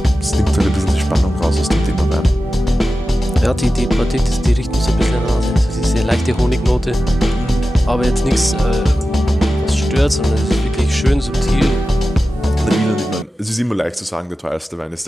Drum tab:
HH |x-xxx-xxx-xxx-xx|x-xxx-xxx-xxx-xx|x-xxx-xxx-xxx-xx|x-xxx-xxx-xxx-xx|
SD |----o-------o---|----o-------o---|----o-------o---|----o-------o---|
BD |o-------o-------|o-------o-------|o-------o-------|o-------o-------|

HH |x-xxx-xxx-xxx-xx|x-xxx-xxx-xxx-xx|
SD |----o-------o---|----o-------o---|
BD |o-------o-------|o-------o-------|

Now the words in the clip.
es nimmt halt ein bisschen die Spannung raus aus dem Thema Wein. Ja, die, die Partitis, die riecht man so ein bisschen an der Nase, so diese leichte Honignote. Mhm. Aber jetzt nichts, äh, was stört, sondern es ist wirklich schön subtil. Und der Wieland, ich meine, es ist immer leicht zu sagen, der teuerste Wein ist